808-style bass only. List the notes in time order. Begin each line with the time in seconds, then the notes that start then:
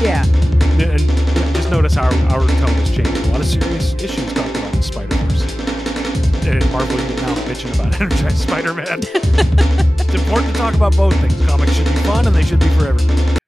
Already playing: D2
0.23 D2
0.61 D2
1.74 D2
2.11 D2
2.86 A1
3.24 A1
4.74 A1
5.11 A1
6.24 A1
6.61 A1
7.74 A1
8.11 A1
9.23 D2
10.74 D2
11.11 D2
12.24 D2
12.61 D2